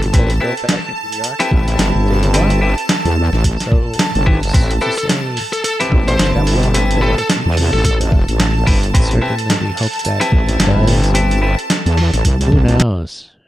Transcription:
Already playing: G1 A5
0.03 closed hi-hat
0.13 A1 C4 E4 G4 B4, kick, closed hi-hat
0.30 closed hi-hat
0.41 C4 E4 G4 B4
0.57 closed hi-hat
0.69 snare, closed hi-hat
1.12 closed hi-hat
1.24 closed hi-hat
1.39 C4 E4 G4 B4, snare, closed hi-hat
1.51 A1, kick
1.68 closed hi-hat
1.79 G1, snare, closed hi-hat
1.95 G1
2.23 closed hi-hat
2.34 C4 E4 G4 B4, closed hi-hat
2.50 closed hi-hat
2.61 C4 E4 G4 B4
2.78 closed hi-hat
2.89 snare, closed hi-hat
3.05 E2, closed hi-hat
3.33 A1, snare
3.44 kick, closed hi-hat
3.60 snare, closed hi-hat
3.72 kick
3.94 closed hi-hat
3.99 snare, closed hi-hat
4.15 G1, closed hi-hat
4.26 C4 E4 G4 B4, kick
4.43 closed hi-hat
4.53 A1 C4 E4 G4 B4, kick, closed hi-hat
4.71 closed hi-hat
4.81 C4 E4 G4 A4 B4
4.98 A4, closed hi-hat
5.09 snare, closed hi-hat
5.37 open hi-hat
5.53 A4, closed hi-hat
5.64 A4, closed hi-hat
5.80 C4 E4 G4 B4, snare, closed hi-hat
5.92 A1, kick
6.08 C5, closed hi-hat
6.19 G1, snare, closed hi-hat
6.36 G1
6.47 open hi-hat
6.63 closed hi-hat
6.74 C4 E4 G4 B4, closed hi-hat
6.91 closed hi-hat
7.01 C4 E4 G4 A4 B4
7.18 A4, closed hi-hat
7.30 snare, closed hi-hat
7.46 E2
7.57 open hi-hat
7.73 A1 A4, snare
7.85 A4, kick, closed hi-hat
8.01 closed hi-hat
8.12 kick
8.28 A1, closed hi-hat
8.40 snare, closed hi-hat
8.67 G1 C4 E4 G4 B4, kick, open hi-hat
8.83 closed hi-hat
8.94 A1 C4 E4 G4 B4, kick, closed hi-hat
9.11 closed hi-hat
9.21 C4 E4 G4 B4
9.39 closed hi-hat
9.50 snare, closed hi-hat
9.77 open hi-hat
9.83 open hi-hat
9.87 open hi-hat
9.94 open hi-hat
9.96 closed hi-hat, open hi-hat
10.01 closed hi-hat, open hi-hat
10.20 C4 E4 G4 B4, snare, closed hi-hat
10.32 A1, kick
10.49 closed hi-hat
10.60 G1, snare, closed hi-hat
10.76 G1
10.87 open hi-hat
11.04 closed hi-hat
11.14 C4 E4 G4 B4, closed hi-hat
11.31 closed hi-hat
11.41 C4 E4 G4 B4
11.59 closed hi-hat
11.70 snare, closed hi-hat
11.86 E2, closed hi-hat
11.97 open hi-hat
12.13 A1, snare, closed hi-hat
12.25 C2, kick, closed hi-hat
12.41 closed hi-hat
12.52 kick
12.68 closed hi-hat

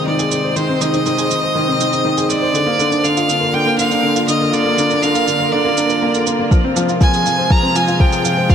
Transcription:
Already playing: C3 D#3 G#3 C4 D#4 G#4 C5
0.06 D#3 D5
0.19 G#4, shaker
0.31 D#3, shaker
0.44 C5
0.56 D#3 C5, shaker
0.69 C4
0.81 D#3 D#5, shaker
0.94 D#4, shaker
1.06 D#3, shaker
1.18 G#4, shaker
1.31 D#3, shaker
1.43 C5
1.55 D#3
1.68 C4
1.80 D#3, shaker
1.92 D#4, shaker
2.05 D#3
2.17 G#4, shaker
2.29 D#3 D5, shaker
2.42 C5
2.54 D3, shaker
2.63 A#3
2.79 D3, shaker
2.91 D4 F4, shaker
3.04 D3 F5, shaker
3.17 F4, shaker
3.29 D3, shaker
3.41 A#4
3.46 A#4
3.53 D3 G5
3.66 A#3
3.78 D3 F5, shaker
3.91 D4, shaker
4.03 D3
4.15 F4, shaker
4.28 D3 D#5, shaker
4.40 A#4
4.53 D3 D5, shaker
4.65 A#3
4.78 D3, shaker
4.90 D4, shaker
5.03 D3 F5, shaker
5.15 F4, shaker
5.28 D3, shaker
5.40 A#4
5.52 D3 D5
5.65 A#3
5.77 D4, shaker
5.90 A#4, shaker
6.02 A#3
6.14 D3, shaker
6.27 A#3, shaker
6.39 A#3
6.51 C3 F3, kick, shaker
6.64 C4
6.73 F3 G#3, shaker
6.89 F4, shaker
6.95 G#4
7.01 F3 G#5, kick, shaker
7.14 G#4, shaker
7.26 F3, shaker
7.38 C5
7.50 F3 A#5, kick
7.63 C4
7.75 F3 G#5, shaker
7.88 F4, shaker
8.00 F3 G5, kick
8.12 G#4, shaker
8.25 F3, shaker
8.37 C5
8.49 F3 F5, kick, shaker

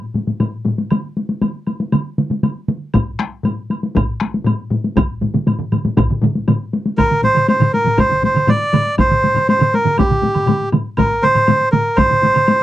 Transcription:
0.14 taiko low-mid, taiko high
0.27 taiko low-mid, taiko high
0.40 taiko low-mid, taiko high, high woodblock
0.65 taiko low-mid, taiko high
0.78 taiko high
0.91 taiko mid, taiko high, high woodblock
1.17 taiko high
1.29 taiko high
1.42 taiko mid, taiko high, high woodblock
1.67 taiko high, high woodblock
1.80 taiko high
1.92 taiko mid, taiko high, high woodblock
2.18 taiko mid, taiko high
2.30 taiko mid, taiko high
2.43 taiko mid, taiko high, high woodblock
2.68 taiko mid, taiko high
2.94 taiko, taiko low-mid, taiko high, high woodblock
3.19 taiko rim, taiko high
3.43 taiko low-mid, taiko high, high woodblock
3.70 taiko high, high woodblock
3.83 taiko high
3.95 taiko, taiko low-mid, taiko high, high woodblock
4.20 taiko rim, taiko high
4.34 taiko high
4.44 taiko low-mid, taiko high, high woodblock
4.71 taiko low-mid, taiko high
4.84 taiko high
4.96 taiko, taiko low-mid, taiko mid, taiko high, high woodblock
5.21 taiko low-mid, taiko mid, taiko high
5.34 taiko low-mid, taiko mid, taiko high
5.47 taiko low-mid, taiko mid, taiko high, high woodblock
5.59 taiko low-mid, taiko mid
5.72 taiko low-mid, taiko mid, taiko high, high woodblock
5.85 taiko low-mid, taiko mid, taiko high
5.97 taiko, taiko low-mid, taiko mid, taiko high, high woodblock
6.10 taiko low-mid, taiko mid
6.22 taiko low-mid, taiko mid, taiko high
6.35 taiko high
6.48 taiko low-mid, taiko mid, taiko high, high woodblock
6.73 taiko high
6.86 taiko high
6.97 A#4, taiko, taiko low-mid, taiko mid, taiko high, high woodblock
7.10 taiko low-mid, taiko mid, taiko high
7.22 C5, taiko low-mid, taiko mid, taiko high
7.35 taiko low-mid, taiko mid, taiko high, high woodblock
7.48 C5, taiko high, high woodblock
7.60 taiko low-mid, taiko mid, taiko high, high woodblock
7.73 A#4, taiko high
7.84 taiko low-mid, taiko mid
7.98 C5, taiko, taiko low-mid, taiko mid, taiko high, high woodblock
8.09 taiko low-mid, taiko mid, taiko high
8.22 C5, taiko low-mid, taiko mid, taiko high
8.35 taiko low-mid, taiko mid, high woodblock
8.47 D5, taiko low-mid, taiko mid, taiko high, high woodblock
8.61 taiko high
8.73 taiko low-mid, taiko mid, taiko high, high woodblock
8.86 taiko high
8.98 C5, taiko, taiko low-mid, taiko mid, taiko high, high woodblock
9.11 taiko low-mid, taiko mid, taiko high
9.23 taiko low-mid, taiko mid, taiko high
9.34 taiko low-mid, taiko mid, taiko high, high woodblock
9.49 C5, taiko high, high woodblock
9.59 taiko low-mid, taiko mid, taiko high, high woodblock
9.74 A#4, taiko high
9.85 taiko low-mid, taiko mid
9.98 G4, taiko, taiko low-mid, taiko mid, taiko high, high woodblock
10.10 taiko low-mid, taiko mid, taiko high
10.22 taiko low-mid, taiko mid, taiko high
10.34 taiko low-mid, taiko mid, taiko high, high woodblock
10.47 taiko low-mid, taiko mid, taiko high, high woodblock
10.62 taiko high
10.72 taiko low-mid, taiko mid, taiko high, high woodblock
10.97 A#4, taiko, taiko low-mid, taiko mid, taiko high, high woodblock
11.11 taiko high
11.22 C5, taiko low-mid, taiko mid, taiko high
11.35 taiko low-mid, taiko mid, taiko high, high woodblock
11.47 taiko low-mid, taiko mid, taiko high, high woodblock
11.61 taiko high
11.72 A#4, taiko low-mid, taiko mid, taiko high
11.96 C5, taiko, taiko low-mid, taiko mid, taiko high, high woodblock
12.10 taiko low-mid, taiko mid, taiko high
12.22 taiko low-mid, taiko mid, taiko high
12.34 taiko low-mid, taiko mid, taiko high, high woodblock
12.47 taiko high, high woodblock

